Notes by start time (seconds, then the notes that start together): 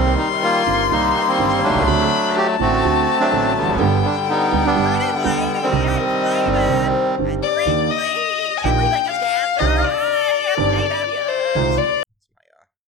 Already playing: C2 C3 D#3 G3 A#3 C4 G4 C6
0.18 D#4
0.43 A#3 F4
0.66 G1 G2 D#3 A#3 C4 G4
0.90 C2 C3 D#3 G3 A#3 C4 D#4 G4
1.27 D#3 G3 C4
1.39 G1 G2 D#3 A#3 C4 G4
1.64 F#3 A3 D4
1.68 B1
1.75 C2
1.80 C#2
1.87 D2 D3 A3 C4 F#4 B5
2.35 G4 A5
2.59 A1 A2 D3 A3 C4 F#4
2.84 D2 D3 A3 C4 F#4
3.20 F#3 A3 D4
3.32 A1 A2 D3 A3 C4 F#4
3.57 D3 G3 B3
3.62 E1 E2
3.68 F1 F2
3.74 F#1 F#2
3.80 G1 G2 D3 G3 B3 G4 G5
4.05 D4
4.29 G3 B3 D#4
4.52 D2 D3 G3 B3 G4
4.66 G3 B3 D4
4.75 G1 G2 D3 G3 B3 G4
5.13 D3 G3 B3
5.24 D2 D3 G3 B3 G4
5.63 D#3 G3 C4
5.72 C2 C3 D#3 C4 D4 G4 D#5
6.22 D#5
6.45 G1 G2 D#3 C4 D4 G4 D5
6.69 C2 C3 D#3 C4 D4 G4 C5
7.18 G1 G2 D#3 C4 D4 G4
7.43 D5
7.66 D#2 D#3 A#3 D4 G4
7.91 D#5
8.57 G#5
8.63 A#1 A#2 D#3 A#3 D4 G4 G5
9.10 F5
9.59 C2 C3 D#3 C4 D4 G4 D#5
9.83 D5
10.57 G1 G2 D#3 C4 D4 G4
11.28 C5
11.55 C2 C3 D#3 G#3 C4 F4
11.77 D5